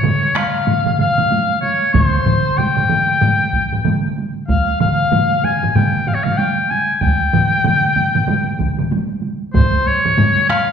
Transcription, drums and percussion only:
0.03 taiko low-mid, taiko mid, taiko high
0.22 taiko high
0.35 taiko rim, taiko high
0.55 taiko high
0.67 taiko low-mid, taiko mid, taiko high
0.86 taiko low-mid, taiko mid, taiko high
0.98 taiko low-mid, taiko mid, taiko high
1.18 taiko low-mid, taiko mid, taiko high
1.31 taiko high
1.50 taiko high
1.63 taiko high
1.82 taiko high
1.94 taiko, taiko low-mid, taiko mid, taiko high
2.14 taiko high
2.26 taiko low-mid, taiko mid, taiko high
2.47 taiko high
2.58 taiko low-mid, taiko mid, taiko high
2.77 taiko low-mid, taiko mid, taiko high
2.89 taiko low-mid, taiko mid, taiko high
3.10 taiko high
3.21 taiko low-mid, taiko mid, taiko high
3.43 taiko high
3.53 taiko, taiko high
3.72 taiko low-mid, taiko mid
3.85 taiko low-mid, taiko mid, taiko high
4.05 taiko high
4.18 taiko high
4.36 taiko high
4.48 taiko, taiko high
4.68 taiko high
4.80 taiko low-mid, taiko mid, taiko high
5.00 taiko high
5.12 taiko low-mid, taiko mid, taiko high
5.32 taiko high
5.44 taiko low-mid, taiko mid, taiko high
5.63 taiko low-mid, taiko mid, taiko high
5.75 taiko low-mid, taiko mid, taiko high
5.95 taiko high
6.07 taiko low-mid, taiko mid, taiko high
6.26 taiko low-mid, taiko mid, taiko high
6.39 taiko high
6.59 taiko high
6.71 taiko high
6.89 taiko high
7.02 taiko, taiko high
7.21 taiko high
7.33 taiko low-mid, taiko mid, taiko high
7.53 taiko high
7.64 taiko low-mid, taiko mid, taiko high
7.84 taiko high
7.96 taiko low-mid, taiko mid, taiko high
8.15 taiko low-mid, taiko mid, taiko high
8.27 taiko low-mid, taiko mid, taiko high
8.46 taiko high
8.59 taiko, taiko low-mid, taiko mid, taiko high
8.78 taiko low-mid, taiko mid, taiko high
8.91 taiko high
9.11 taiko high
9.23 taiko high
9.42 taiko high
9.54 taiko, taiko low-mid, taiko mid, taiko high
9.74 taiko high
9.86 taiko high
10.05 taiko low-mid, taiko mid, taiko high
10.17 taiko low-mid, taiko mid, taiko high
10.37 taiko high
10.49 taiko rim, taiko high
10.68 taiko high

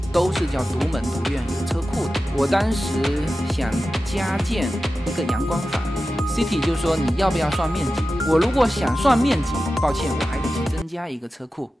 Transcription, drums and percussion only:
0.03 closed hi-hat
0.14 open hi-hat, mid tom
0.25 closed hi-hat, mid tom
0.36 kick, clap, closed hi-hat
0.48 closed hi-hat
0.59 open hi-hat
0.70 closed hi-hat
0.81 kick, clap, closed hi-hat
0.93 closed hi-hat
1.04 open hi-hat
1.15 closed hi-hat
1.26 kick, clap, closed hi-hat
1.37 closed hi-hat
1.48 open hi-hat
1.60 closed hi-hat
1.71 kick, closed hi-hat
1.82 closed hi-hat
1.93 open hi-hat, mid tom
2.04 closed hi-hat
2.16 kick, clap, closed hi-hat
2.27 closed hi-hat
2.38 open hi-hat
2.49 closed hi-hat
2.60 kick, closed hi-hat
2.72 closed hi-hat
2.83 open hi-hat
2.94 closed hi-hat
3.05 kick, clap, closed hi-hat
3.16 closed hi-hat
3.27 open hi-hat
3.39 closed hi-hat
3.50 kick, closed hi-hat
3.61 closed hi-hat
3.72 open hi-hat, mid tom
3.83 closed hi-hat, mid tom
3.95 kick, clap, closed hi-hat
4.06 closed hi-hat
4.17 open hi-hat
4.28 closed hi-hat
4.39 kick, clap, closed hi-hat
4.51 closed hi-hat
4.62 open hi-hat
4.73 closed hi-hat
4.84 kick, clap, closed hi-hat
4.95 closed hi-hat
5.07 open hi-hat
5.18 closed hi-hat
5.29 kick, closed hi-hat
5.40 closed hi-hat
5.51 open hi-hat, mid tom
5.63 closed hi-hat
5.74 kick, clap, closed hi-hat
5.85 closed hi-hat
5.96 open hi-hat
6.07 closed hi-hat
6.19 kick, closed hi-hat
6.30 closed hi-hat
6.41 open hi-hat
6.52 closed hi-hat
6.63 kick, clap, closed hi-hat
6.75 closed hi-hat
6.86 open hi-hat
6.97 closed hi-hat
7.08 kick, closed hi-hat
7.19 closed hi-hat
7.31 open hi-hat, mid tom
7.42 closed hi-hat, mid tom
7.53 kick, clap, closed hi-hat
7.64 closed hi-hat
7.75 open hi-hat
7.86 closed hi-hat
7.98 kick, clap, closed hi-hat
8.09 closed hi-hat
8.20 open hi-hat
8.31 closed hi-hat
8.42 kick, clap, closed hi-hat
8.54 closed hi-hat
8.65 open hi-hat
8.76 closed hi-hat
8.87 kick, closed hi-hat
8.98 closed hi-hat
9.10 open hi-hat, mid tom
9.21 closed hi-hat
9.32 kick, clap, closed hi-hat
9.43 closed hi-hat
9.54 open hi-hat
9.66 closed hi-hat
9.77 kick, closed hi-hat
9.88 closed hi-hat
9.99 open hi-hat
10.10 closed hi-hat
10.22 kick, clap, closed hi-hat
10.33 closed hi-hat
10.44 open hi-hat
10.55 closed hi-hat
10.66 kick, closed hi-hat
10.78 closed hi-hat

